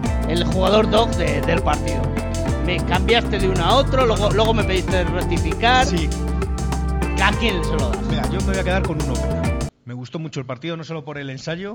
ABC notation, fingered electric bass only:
X:1
M:4/4
L:1/16
Q:1/4=99
K:Bblyd
V:1 name="Fingered electric bass" clef=bass
B,,,6 F,,,8- F,,,2 | C,,6 G,,,8- G,,,2 | F,,,6 C,,8- C,,2 | _A,,,6 C,,6- C,, E,, z D,, |]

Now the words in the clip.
el jugador dog de- del partido. Me cambiaste de uno a otro, No, luego, no. luego me pediste rectificar. Sí. ¿A quién se lo das? Venga, yo me voy a quedar con uno pena. Me gustó mucho el partido, no solo por el ensayo.